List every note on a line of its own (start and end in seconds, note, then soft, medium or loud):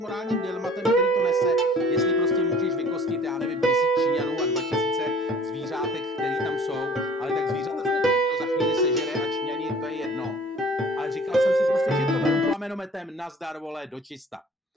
0.00 0.25 A3 medium
0.00 0.62 E5 loud
0.08 0.85 A4 soft
0.30 0.81 A3 medium
0.30 1.19 G4 soft
0.64 1.41 C#5 soft
0.85 1.37 A3 medium
0.85 1.74 B4 loud
1.19 1.44 G4 soft
1.41 1.92 A2 medium
1.41 1.58 F#4 soft
1.58 1.60 A4 soft
1.76 1.96 E4 soft
1.80 3.08 F#4 medium
1.96 2.47 A2 medium
1.96 3.63 E4 medium
2.31 2.50 C#4 soft
2.51 3.02 A2 medium
2.51 2.85 C#4 soft
2.86 3.40 C#4 soft
3.08 3.58 A2 medium
3.41 3.60 C#4 soft
3.63 4.13 A2 medium
3.63 4.18 B4 loud
3.97 5.06 E4 soft
4.18 4.68 A2 medium
4.18 4.38 A4 medium
4.38 4.56 F#4 medium
4.56 4.72 A4 medium
4.72 5.23 A2 medium
4.72 5.82 A4 loud
5.06 5.63 E4 soft
5.29 5.79 A2 medium
5.63 6.18 E4 soft
5.83 6.34 A2 medium
5.83 6.40 A4 medium
6.18 6.73 G4 medium
6.39 6.90 A2 medium
6.39 7.29 A4 medium
6.74 7.29 G4 medium
6.95 7.45 A2 medium
6.95 8.07 C#4 medium
7.29 7.85 G4 medium
7.49 8.00 A2 medium
7.85 8.09 G4 medium
8.04 8.56 A2 medium
8.04 8.59 B4 loud
8.40 8.94 E4 medium
8.60 9.10 A2 medium
8.60 8.77 A4 medium
8.77 8.96 F#4 medium
8.94 10.03 E4 soft
8.94 9.13 A4 medium
9.14 9.65 A2 medium
9.14 10.24 A4 loud
9.69 10.20 A2 medium
10.04 10.58 E4 soft
10.24 10.75 A2 medium
10.58 11.67 G4 soft
10.79 11.29 A2 medium
10.79 11.34 A4 soft
11.34 11.85 A2 medium
11.34 11.89 C5 loud
11.68 12.08 G4 soft
11.88 12.21 C#3 medium
11.88 12.08 A4 medium
12.08 12.24 E4 medium
12.21 12.42 D3 medium
12.21 12.53 E4 medium
12.43 12.53 E3 medium
12.43 12.53 D4 soft